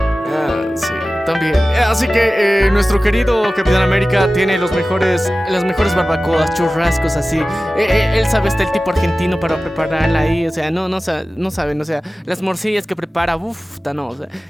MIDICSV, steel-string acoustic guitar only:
0, 0, Header, 1, 2, 480
1, 0, Start_track
1, 0, Key_signature, 3, "major"
1, 0, Tempo, 529568
1, 1402, Time_signature, 4, 2, 24, 8
1, 10785, End_track
2, 0, Start_track
2, 0, Title_t, "Steel-string acoustic guitar"
2, 0, Program_c, 0, 25
2, 0, Note_on_c, 0, 73, 95
2, 1174, Note_off_c, 0, 73, 0
2, 1399, Note_on_c, 0, 74, 113
2, 3286, Note_off_c, 0, 74, 0
2, 3325, Note_on_c, 0, 71, 103
2, 3808, Note_on_c, 0, 68, 98
2, 3819, Note_off_c, 0, 71, 0
2, 4093, Note_off_c, 0, 68, 0
2, 4098, Note_on_c, 0, 69, 92
2, 4228, Note_off_c, 0, 69, 0
2, 4236, Note_on_c, 0, 73, 64
2, 4286, Note_off_c, 0, 73, 0
2, 4290, Note_on_c, 0, 71, 99
2, 5210, Note_off_c, 0, 71, 0
2, 5242, Note_on_c, 0, 74, 89
2, 7172, Note_off_c, 0, 74, 0
2, 7175, Note_on_c, 0, 73, 98
2, 8118, Note_off_c, 0, 73, 0
2, 8122, Note_on_c, 0, 69, 86
2, 8600, Note_on_c, 0, 66, 76
2, 8616, Note_off_c, 0, 69, 0
2, 8860, Note_off_c, 0, 66, 0
2, 8875, Note_on_c, 0, 64, 61
2, 9064, Note_off_c, 0, 64, 0
2, 9095, Note_on_c, 0, 64, 68
2, 9348, Note_off_c, 0, 64, 0
2, 10785, End_track
0, 0, End_of_file